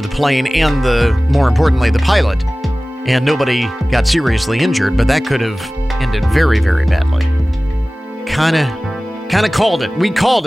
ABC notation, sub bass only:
X:1
M:4/4
L:1/16
Q:"Swing 16ths" 1/4=92
K:Ador
V:1 name="Sub bass" clef=bass
z3 E,,,3 D,,8 A,,, z | z8 A,,, z4 z A,,, z | z3 E,,,3 D,,8 G,,, A,,, | z16 |]